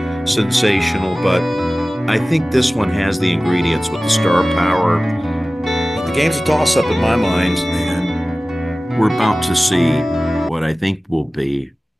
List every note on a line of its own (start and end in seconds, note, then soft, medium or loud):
0.00 0.29 E2 medium
0.00 2.39 B3 medium
0.00 1.23 C#4 medium
0.00 0.36 E4 medium
0.00 0.55 F#4 medium
0.35 0.52 B2 medium
0.35 0.76 E4 medium
0.56 2.80 F#4 medium
0.56 0.67 F#4 medium
0.65 0.76 G#4 medium
0.75 1.10 E2 medium
0.75 1.58 E4 medium
0.75 1.17 G#4 medium
1.16 1.51 B2 medium
1.16 1.78 D4 medium
1.16 1.98 B4 medium
1.58 1.93 E2 medium
1.58 3.20 E4 medium
1.78 2.26 D4 medium
1.97 2.32 B2 medium
2.20 4.07 C#4 medium
2.39 2.73 E2 medium
2.39 2.60 B3 medium
2.60 5.23 B3 medium
2.78 3.13 E2 medium
2.78 3.40 F#4 medium
3.20 3.37 A2 medium
3.20 3.60 E4 medium
3.40 5.63 F#4 medium
3.40 3.53 G#4 medium
3.51 3.61 A4 medium
3.59 3.94 E2 medium
3.59 4.41 E4 medium
3.59 3.97 A4 medium
3.95 4.34 A2 medium
3.95 4.03 D5 medium
4.01 4.62 D4 medium
4.01 4.82 C#5 medium
4.40 4.75 E2 medium
4.40 6.05 E4 medium
4.62 5.09 D4 medium
4.81 5.16 A2 medium
5.03 6.85 C#4 medium
5.22 5.57 E2 medium
5.22 5.43 B3 medium
5.44 8.08 B3 medium
5.61 5.97 E2 medium
5.61 6.24 F#4 medium
5.66 5.99 A4 medium
5.97 6.09 D5 medium
6.03 6.20 E2 medium
6.03 6.45 E4 medium
6.08 6.45 C#5 medium
6.25 8.48 F#4 medium
6.43 6.78 E2 medium
6.43 7.26 E4 medium
6.43 6.52 C#5 medium
6.50 6.60 B4 medium
6.59 6.85 C#5 medium
6.84 7.20 E2 medium
6.84 7.52 C#4 medium
6.84 6.92 B4 medium
6.91 6.99 A4 medium
6.97 7.25 B4 medium
7.24 7.60 E2 medium
7.24 8.90 E4 medium
7.24 8.27 A4 medium
7.46 7.93 D4 medium
7.66 8.01 E2 medium
7.87 9.78 C#4 medium
8.07 8.42 E2 medium
8.07 8.28 B3 medium
8.28 10.49 B3 medium
8.48 8.83 E2 medium
8.48 9.10 F#4 medium
8.89 9.07 B2 medium
8.89 9.30 E4 medium
9.10 9.20 F#4 medium
9.10 10.49 F#4 medium
9.21 9.25 G#4 medium
9.30 9.66 E2 medium
9.30 10.14 E4 medium
9.30 9.75 F#4 medium
9.72 10.07 B2 medium
9.72 10.34 D4 medium
9.72 10.49 E4 medium
10.13 10.49 E2 medium
10.13 10.49 E4 medium
10.35 10.49 D4 medium